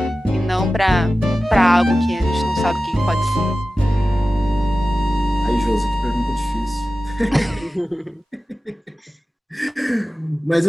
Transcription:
Already playing: upright bass D2, violin F#5
0.25 upright bass G#1, steel-string acoustic guitar D#3 F#3 C4 D#4 G#4
0.58 steel-string acoustic guitar D#3 F#3 C4 D#4 G#4
0.88 upright bass A1, steel-string acoustic guitar D#3 G3 C4 G4 A4
1.22 steel-string acoustic guitar D#3 G3 C4 G4 A4, violin D5
1.43 violin D#5
1.53 upright bass D#2, steel-string acoustic guitar D#3 A#3 C#4 G4 A#4, violin F5
1.77 violin G5
1.85 steel-string acoustic guitar D#3 A#3 C#4 G4 A#4
1.90 violin A5
2.20 upright bass D2, steel-string acoustic guitar D3 A3 C4 F#4 A4
2.24 violin A#5
2.56 steel-string acoustic guitar D3 A3 C4 F#4 A4
2.93 upright bass G#1, steel-string acoustic guitar D#3 F#3 C4 D#4 G#4
2.98 violin C6
3.35 steel-string acoustic guitar D#3 F#3 C4 D#4 G#4
3.77 upright bass G1, steel-string acoustic guitar G2 D3 F3 A#3, violin A#5
3.81 steel-string acoustic guitar D4 G4

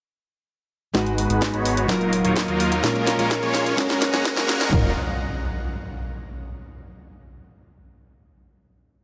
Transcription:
0.94 analog synth bass G#1, steel-string acoustic guitar G#2 G#3 D#4 F#4 B4, supersaw synth G#3 B3 D#4 F#4 B4, analog synth pad G#4 F#5 B5, kick, snare, closed hi-hat, riser
1.06 closed hi-hat
1.18 open hi-hat
1.30 analog synth bass G#1, supersaw synth G#3 B3 D#4 F#4 B4, closed hi-hat
1.42 kick, snare, closed hi-hat
1.54 analog synth bass G#1, supersaw synth G#3 B3 D#4 F#4 C#5, closed hi-hat
1.65 open hi-hat
1.77 closed hi-hat
1.88 analog synth bass D#1, steel-string acoustic guitar F#3 D#4 F4 A#4, analog synth pad F#3 F5 D#6, supersaw synth F#3 A#3 D#4 F4 A#4, kick, snare, closed hi-hat
2.01 closed hi-hat
2.13 open hi-hat
2.25 analog synth bass D#1, supersaw synth F#3 A#3 D#4 F4 C#5, closed hi-hat
2.36 kick, snare, closed hi-hat
2.48 analog synth bass D#2, supersaw synth F#3 A#3 D#4 F4 A#4, closed hi-hat
2.60 open hi-hat
2.72 closed hi-hat
2.82 analog synth bass A#1, steel-string acoustic guitar A#2 G#3 C#4 F4 A#4, supersaw synth G#3 A#3 C#4 F4 A#4, analog synth pad A#4 G#5 C#6, kick, snare, closed hi-hat
2.95 closed hi-hat
3.07 snare, open hi-hat
3.19 analog synth bass A#1, supersaw synth G#3 A#3 C#4 F4 A#4, closed hi-hat
3.31 kick, snare, closed hi-hat
3.43 analog synth bass A#1, supersaw synth G#3 A#3 C#4 F4 C#5, closed hi-hat
3.54 snare, open hi-hat
3.66 closed hi-hat
3.77 analog synth bass F#1, steel-string acoustic guitar G#3 C#4 F#4 A#4, supersaw synth G#3 A#3 C#4 F#4 A#4, analog synth pad G#4 F#5 A#5, kick, snare, closed hi-hat
3.90 snare, closed hi-hat
4.02 snare, open hi-hat
4.14 analog synth bass F#1, supersaw synth G#3 A#3 C#4 F#4 C#5, snare, closed hi-hat
4.25 kick, snare, closed hi-hat
4.37 analog synth bass F#2, supersaw synth G#3 A#3 C#4 F#4 A#4, snare, closed hi-hat
4.49 snare, open hi-hat
4.61 snare, closed hi-hat
4.71 analog synth bass D#1, steel-string acoustic guitar F#3 D#4 F4 A#4, supersaw synth F#3 A#3 D#4 F4 A#4, analog synth pad F4 D#5 F#5, kick, floor tom, impact

